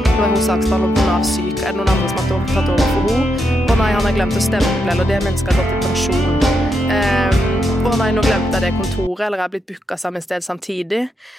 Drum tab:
HH |xxxxxx|xxxxxx|xxxxxx|xxxxxx|
SD |---o--|---o--|---o--|---o--|
BD |o--o--|o--o--|o--o--|o--o--|

HH |xxxxxx|
SD |---o--|
BD |o--o--|